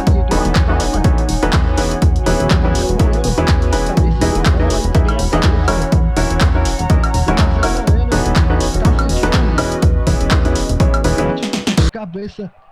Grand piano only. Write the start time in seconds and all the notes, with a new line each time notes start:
0.31 E3 B3 D#4 F#4 A4 B4
0.69 E3 B3 D#4 F#4 A4 B4
1.04 E3 B3 D#4 F#4 A4 C#5
1.43 E3 B3 D#4 F#4 A4 B4
1.77 E3 B3 C#4 E4 G#4 B4
2.26 E3 B3 C#4 E4 G#4 B4
2.64 E3 B3 C#4 E4 G#4 B4
2.99 E3 B3 C#4 E4 G#4 C#5
3.38 E3 B3 C#4 E4 G#4 B4
3.73 E3 B3 C#4 E4 G#4 B4
4.21 E3 D#4 E4 G#4 B4 D#5
4.60 E3 D#4 E4 G#4 B4 D#5
4.95 E3 D#4 E4 G#4 B4 E5
5.33 E3 D#4 E4 G#4 B4 D#5
5.68 E3 C#4 E4 F#4 A#4 C#5
6.16 E3 C#4 E4 F#4 A#4 C#5
6.55 E3 C#4 E4 F#4 A#4 C#5
6.90 E3 C#4 E4 F#4 A#4 D#5
7.28 E3 C#4 E4 F#4 A#4 C#5
7.63 C#4 E4 F#4 A#4 C#5
8.12 E3 B3 D#4 F#4 A4 B4
8.50 E3 B3 D#4 F#4 A4 B4
8.85 E3 B3 D#4 F#4 A4 C#5
9.23 E3 B3 D#4 F#4 A4 B4
9.58 E3 B3 C#4 E4 G#4 B4
10.07 E3 B3 C#4 E4 G#4 B4
10.45 E3 B3 C#4 E4 G#4 B4
10.80 E3 B3 C#4 E4 G#4 C#5
11.04 E3 B3 C#4 E4 G#4 B4
11.18 E3 B3 C#4 E4 G#4 B4